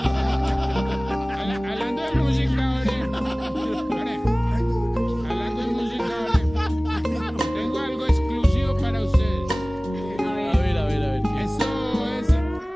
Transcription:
0.04 2.11 C2 medium
0.04 2.11 C3 medium
0.04 0.71 G4 medium
0.40 1.08 D4 soft
0.75 1.42 G3 soft
0.75 1.10 A#4 medium
1.09 1.78 D4 soft
1.09 1.80 G4 medium
1.44 2.12 G3 soft
1.79 2.13 D4 soft
1.79 2.46 A#4 medium
2.14 4.20 C2 medium
2.14 4.21 C3 medium
2.50 3.18 C4 soft
2.85 4.21 G#3 soft
2.85 3.19 C5 medium
3.20 3.88 C4 soft
3.20 3.91 C5 medium
3.54 4.22 D#4 soft
3.89 4.23 C4 soft
3.89 4.27 G#4 medium
4.25 6.31 A#1 medium
4.25 4.94 A#3 medium
4.25 4.80 A#4 medium
4.60 5.29 F4 soft
4.80 4.96 G#4 medium
4.95 5.63 A#3 soft
4.95 5.06 C5 medium
5.30 5.97 F4 soft
5.30 5.99 G#4 medium
5.64 6.32 A#3 soft
5.98 6.33 F4 soft
5.98 6.66 A#4 medium
6.34 8.40 D#2 medium
6.34 8.40 D#3 medium
6.34 kick medium
6.34 closed hi-hat medium
6.69 7.38 D#4 soft
6.69 closed hi-hat soft
7.04 8.40 A#3 soft
7.04 7.14 C5 medium
7.04 closed hi-hat soft
7.39 8.07 D#4 soft
7.39 8.09 C5 medium
7.39 cross-stick loud
7.39 closed hi-hat medium
7.74 8.42 G4 soft
7.74 closed hi-hat soft
8.09 8.43 D#4 soft
8.09 8.42 A#4 medium
8.09 kick medium
8.09 closed hi-hat soft
8.44 10.51 F#1 medium
8.44 9.12 F#3 medium
8.44 9.14 C#5 medium
8.44 kick medium
8.44 closed hi-hat medium
8.79 9.48 C#4 soft
8.79 closed hi-hat soft
9.14 9.82 F#3 soft
9.14 9.49 C5 medium
9.14 kick medium
9.14 closed hi-hat soft
9.48 10.17 C#4 soft
9.48 10.15 A#4 medium
9.48 cross-stick medium
9.48 closed hi-hat medium
9.84 10.52 F#3 soft
9.84 closed hi-hat soft
10.19 10.53 C#4 soft
10.19 10.53 G#4 medium
10.19 closed hi-hat soft
10.53 12.59 G#1 medium
10.53 11.22 G#3 medium
10.53 11.20 G4 medium
10.53 kick medium
10.53 closed hi-hat medium
10.88 11.57 D#4 soft
10.88 closed hi-hat soft
11.24 11.92 G#3 soft
11.24 11.60 G#4 medium
11.24 closed hi-hat soft
11.59 12.26 D#4 soft
11.59 12.59 A#4 medium
11.59 cross-stick medium
11.59 closed hi-hat medium
11.93 12.59 G#3 soft
11.93 closed hi-hat soft
12.28 12.59 D#4 soft
12.28 kick medium
12.28 closed hi-hat soft

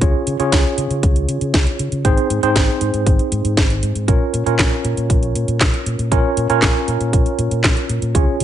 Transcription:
0.01 0.12 C#2 medium
0.01 0.36 C#4 medium
0.01 0.36 F4 medium
0.01 0.36 G#4 medium
0.01 0.36 C#5 medium
0.01 kick loud
0.01 closed hi-hat medium
0.27 0.38 C#3 medium
0.27 closed hi-hat medium
0.40 0.51 C#3 medium
0.40 2.02 C#4 medium
0.40 2.02 F4 medium
0.40 2.02 G#4 medium
0.40 2.02 C#5 medium
0.40 closed hi-hat soft
0.52 0.63 C#2 medium
0.52 kick loud
0.52 snare loud
0.52 closed hi-hat medium
0.78 0.89 C#3 loud
0.78 closed hi-hat medium
0.90 1.01 C#3 medium
0.90 closed hi-hat soft
1.03 1.25 C#2 medium
1.03 kick loud
1.03 closed hi-hat medium
1.16 closed hi-hat soft
1.29 1.40 C#3 medium
1.29 closed hi-hat medium
1.41 1.52 C#3 medium
1.41 closed hi-hat soft
1.54 1.65 C#2 medium
1.54 kick loud
1.54 snare loud
1.54 closed hi-hat medium
1.67 closed hi-hat soft
1.79 1.90 C#3 medium
1.79 closed hi-hat medium
1.92 2.03 C#3 medium
1.92 closed hi-hat soft
2.05 2.16 G#1 loud
2.05 2.40 C4 medium
2.05 2.40 D#4 medium
2.05 2.40 G#4 medium
2.05 2.40 C5 loud
2.05 kick loud
2.05 closed hi-hat medium
2.17 closed hi-hat soft
2.30 2.41 G#2 medium
2.30 closed hi-hat medium
2.43 2.54 G#2 medium
2.43 4.05 C4 medium
2.43 4.05 D#4 medium
2.43 4.05 G#4 medium
2.43 4.05 C5 loud
2.43 closed hi-hat medium
2.56 2.67 G#1 loud
2.56 kick loud
2.56 snare loud
2.56 closed hi-hat medium
2.81 2.92 G#2 loud
2.81 closed hi-hat medium
2.94 3.05 G#2 medium
2.94 closed hi-hat soft
3.06 3.17 G#1 medium
3.06 kick loud
3.06 closed hi-hat medium
3.19 closed hi-hat soft
3.32 3.43 G#2 medium
3.32 closed hi-hat medium
3.45 3.56 G#2 loud
3.45 closed hi-hat medium
3.57 3.79 G#1 medium
3.57 kick loud
3.57 snare loud
3.57 closed hi-hat medium
3.70 closed hi-hat soft
3.83 3.94 G#2 loud
3.83 closed hi-hat medium
3.95 4.06 G#2 medium
3.95 closed hi-hat soft
4.08 4.19 A#1 medium
4.08 4.43 C#4 medium
4.08 4.43 F4 medium
4.08 4.43 A#4 medium
4.08 4.43 C#5 medium
4.08 kick loud
4.08 closed hi-hat medium
4.34 4.45 A#2 medium
4.34 closed hi-hat medium
4.46 4.57 A#2 medium
4.46 6.08 C#4 medium
4.46 6.08 F4 medium
4.46 6.08 A#4 medium
4.46 6.08 C#5 medium
4.46 closed hi-hat medium
4.59 4.70 A#1 loud
4.59 kick loud
4.59 snare loud
4.59 clap medium
4.59 closed hi-hat medium
4.85 4.95 A#2 medium
4.85 closed hi-hat medium
4.97 5.08 A#2 medium
4.97 closed hi-hat soft
5.10 5.32 A#1 medium
5.10 kick loud
5.10 closed hi-hat medium
5.23 closed hi-hat soft
5.35 5.46 A#2 medium
5.35 closed hi-hat medium
5.48 5.59 A#2 medium
5.48 closed hi-hat soft
5.61 5.72 A#1 medium
5.61 kick loud
5.61 snare loud
5.61 clap medium
5.61 closed hi-hat medium
5.74 closed hi-hat soft
5.86 5.97 A#2 medium
5.86 closed hi-hat medium
5.99 6.10 A#2 medium
5.99 closed hi-hat soft
6.11 6.22 A#1 medium
6.11 6.47 C#4 medium
6.11 6.47 F4 medium
6.11 6.47 A#4 medium
6.11 6.47 C#5 loud
6.11 kick loud
6.11 closed hi-hat medium
6.37 6.48 A#2 medium
6.37 closed hi-hat medium
6.50 6.61 A#2 medium
6.50 8.12 C#4 loud
6.50 8.12 F4 medium
6.50 8.12 A#4 medium
6.50 8.12 C#5 loud
6.50 closed hi-hat medium
6.62 6.73 A#1 loud
6.62 kick loud
6.62 snare loud
6.62 clap medium
6.62 closed hi-hat medium
6.88 6.99 A#2 medium
6.88 closed hi-hat medium
7.00 7.11 A#2 medium
7.00 closed hi-hat medium
7.13 7.24 A#1 medium
7.13 kick loud
7.13 closed hi-hat medium
7.26 closed hi-hat soft
7.39 7.50 A#2 medium
7.39 closed hi-hat medium
7.51 7.62 A#2 loud
7.51 closed hi-hat medium
7.64 7.75 A#1 medium
7.64 kick loud
7.64 snare loud
7.64 clap medium
7.64 closed hi-hat medium
7.77 closed hi-hat soft
7.89 8.00 A#2 medium
7.89 closed hi-hat medium
8.02 8.13 A#2 medium
8.02 closed hi-hat soft
8.15 8.26 C#2 loud
8.15 8.43 C#4 medium
8.15 8.43 F4 medium
8.15 8.43 G#4 medium
8.15 8.43 C#5 medium
8.15 kick loud
8.15 closed hi-hat medium

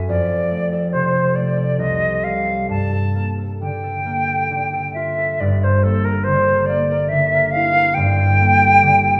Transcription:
0.00 0.13 F#2 soft
0.00 0.13 C#4 soft
0.00 0.29 A4 soft
0.09 1.82 F2 medium
0.09 0.94 D5 medium
0.30 0.72 A4 soft
0.51 1.35 A3 soft
0.73 1.14 A4 soft
0.93 1.83 C3 soft
0.93 1.37 C5 medium
1.15 1.55 A4 soft
1.36 5.26 A3 soft
1.36 1.81 D5 medium
1.56 1.99 A4 soft
1.79 2.73 C2 soft
1.79 2.25 D#5 medium
2.00 2.44 A4 soft
2.24 6.14 G3 soft
2.24 2.69 F5 medium
2.45 2.92 A4 soft
2.69 5.40 G2 soft
2.69 3.31 A5 medium
2.93 3.37 A4 soft
3.15 4.04 A#3 soft
3.39 3.82 A4 soft
3.61 4.50 D3 soft
3.61 4.91 G5 medium
3.83 4.27 A4 soft
4.05 5.83 A#3 soft
4.28 4.72 A4 soft
4.51 5.44 D3 soft
4.73 5.17 A4 soft
4.94 5.44 F4 soft
4.94 5.42 E5 medium
5.18 5.44 A4 soft
5.40 7.95 G1 medium
5.40 7.97 G2 medium
5.40 5.65 D5 medium
5.63 6.05 A#4 soft
5.63 5.85 C5 medium
5.83 6.68 A#3 soft
5.83 6.06 A4 medium
6.05 6.25 A#4 medium
6.05 6.47 A#4 soft
6.24 7.11 D3 soft
6.24 6.67 C5 medium
6.48 6.90 A#4 soft
6.66 8.39 A#3 soft
6.66 7.10 D5 medium
6.91 7.33 A#4 medium
7.08 8.01 D3 soft
7.08 7.53 E5 medium
7.34 7.75 A#4 soft
7.51 7.96 F5 medium
7.56 8.01 E4 soft
7.77 9.19 A#4 soft
7.94 9.19 G1 medium
7.94 9.19 G2 medium
7.94 9.19 G5 loud
8.19 8.61 A4 soft
8.40 9.19 A#3 soft
8.62 9.03 A4 soft
8.83 9.19 D3 medium
9.04 9.19 A4 medium

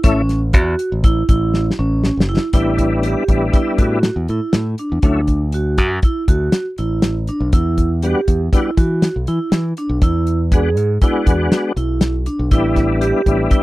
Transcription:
0.03 0.54 A1 medium
0.03 0.21 E3 medium
0.03 0.22 A3 medium
0.03 0.39 C#4 medium
0.03 0.22 C#4 medium
0.03 0.22 E4 medium
0.03 kick loud
0.03 closed hi-hat medium
0.29 snare soft
0.29 closed hi-hat soft
0.53 0.74 E2 medium
0.53 0.89 F#4 medium
0.53 kick loud
0.53 closed hi-hat medium
0.79 closed hi-hat medium
0.92 1.22 A1 medium
1.04 1.22 E4 medium
1.04 kick medium
1.04 closed hi-hat medium
1.29 1.69 A1 medium
1.29 1.64 E4 medium
1.29 kick medium
1.29 closed hi-hat medium
1.54 snare medium
1.71 snare medium
1.79 2.09 A1 medium
1.79 2.14 C#4 medium
2.04 snare medium
2.17 2.37 F#1 medium
2.17 snare medium
2.29 2.46 E4 medium
2.37 snare medium
2.53 3.14 A1 medium
2.53 3.24 G3 medium
2.53 3.24 B3 medium
2.53 3.24 D4 medium
2.53 2.89 E4 medium
2.53 3.24 E4 medium
2.53 kick loud
2.53 closed hi-hat medium
2.78 kick medium
2.78 closed hi-hat medium
3.03 3.39 G4 medium
3.03 closed hi-hat medium
3.28 3.49 A1 medium
3.28 3.99 G3 medium
3.28 3.99 B3 medium
3.28 3.99 D4 medium
3.28 3.99 E4 medium
3.28 kick medium
3.28 closed hi-hat medium
3.53 3.71 E4 medium
3.53 kick medium
3.53 closed hi-hat medium
3.78 4.09 A2 medium
3.78 4.14 F#4 medium
3.78 kick medium
3.78 closed hi-hat medium
4.03 snare loud
4.03 closed hi-hat medium
4.16 4.26 E2 medium
4.28 4.39 A2 medium
4.28 4.64 E4 medium
4.28 closed hi-hat medium
4.53 4.74 A2 medium
4.53 snare loud
4.53 closed hi-hat medium
4.78 4.96 D4 medium
4.78 closed hi-hat medium
4.92 5.02 E2 medium
5.02 5.78 D2 medium
5.02 5.21 F#3 medium
5.02 5.21 A3 medium
5.02 5.21 C#4 medium
5.02 5.39 D4 medium
5.02 5.21 E4 medium
5.02 kick medium
5.02 closed hi-hat medium
5.27 kick medium
5.27 closed hi-hat soft
5.52 5.89 F#4 medium
5.52 closed hi-hat medium
5.78 5.98 F#2 medium
5.78 kick medium
5.78 snare soft
5.78 closed hi-hat medium
6.02 6.22 E4 medium
6.02 kick medium
6.02 closed hi-hat medium
6.28 6.48 D2 medium
6.28 6.64 F#4 medium
6.28 kick medium
6.28 closed hi-hat medium
6.52 snare loud
6.52 closed hi-hat medium
6.78 7.29 A1 medium
6.78 7.13 E4 medium
6.78 closed hi-hat medium
7.02 snare loud
7.02 closed hi-hat medium
7.27 7.46 D4 medium
7.27 closed hi-hat medium
7.40 7.51 B1 medium
7.53 8.13 E2 medium
7.53 7.88 E4 medium
7.53 kick loud
7.53 closed hi-hat medium
7.78 kick medium
7.78 closed hi-hat soft
8.02 8.21 G3 medium
8.02 8.21 B3 medium
8.02 8.21 D4 medium
8.02 8.21 F#4 medium
8.02 8.38 G4 medium
8.02 closed hi-hat medium
8.28 8.48 E2 medium
8.28 kick medium
8.28 closed hi-hat medium
8.53 8.70 G3 medium
8.53 8.71 B3 medium
8.53 8.71 D4 medium
8.53 8.71 E4 medium
8.53 8.71 F#4 medium
8.53 kick medium
8.53 closed hi-hat medium
8.77 9.08 E3 medium
8.77 9.13 F#4 medium
8.77 kick medium
8.77 closed hi-hat medium
9.02 snare medium
9.02 closed hi-hat medium
9.16 9.26 B1 medium
9.27 9.38 E3 medium
9.27 9.63 E4 medium
9.27 closed hi-hat soft
9.52 9.72 E3 medium
9.52 snare loud
9.52 closed hi-hat medium
9.77 9.95 D4 medium
9.77 closed hi-hat medium
9.89 10.00 B1 medium
10.02 10.77 E2 medium
10.02 10.38 E4 medium
10.02 kick medium
10.02 closed hi-hat medium
10.27 closed hi-hat soft
10.52 10.69 G#3 medium
10.52 10.70 B3 medium
10.52 10.70 D4 medium
10.52 10.70 F#4 medium
10.52 10.87 G#4 medium
10.52 kick medium
10.52 closed hi-hat medium
10.77 10.97 G#2 medium
10.77 closed hi-hat medium
11.01 11.72 G#3 medium
11.01 11.72 B3 medium
11.01 11.73 D4 medium
11.01 11.19 E4 medium
11.01 11.73 F#4 medium
11.01 kick medium
11.01 closed hi-hat medium
11.26 11.47 E2 medium
11.26 11.61 F#4 medium
11.26 kick medium
11.26 closed hi-hat medium
11.52 snare loud
11.52 closed hi-hat medium
11.76 12.27 B1 medium
11.76 12.12 E4 medium
11.76 closed hi-hat medium
12.01 snare loud
12.01 closed hi-hat medium
12.26 12.44 D4 medium
12.26 closed hi-hat medium
12.39 12.49 B1 medium
12.51 13.12 A1 medium
12.51 13.22 G3 medium
12.51 13.22 B3 medium
12.51 13.22 D4 medium
12.51 12.86 E4 medium
12.51 13.22 E4 medium
12.51 kick loud
12.51 closed hi-hat medium
12.76 kick medium
12.76 snare soft
12.76 closed hi-hat soft
13.01 13.36 G4 medium
13.01 closed hi-hat medium
13.26 13.46 A1 medium
13.26 13.62 G3 medium
13.26 13.62 B3 medium
13.26 13.62 D4 medium
13.26 13.62 E4 medium
13.26 kick medium
13.26 closed hi-hat medium
13.51 13.62 E4 medium
13.51 kick medium
13.51 closed hi-hat medium

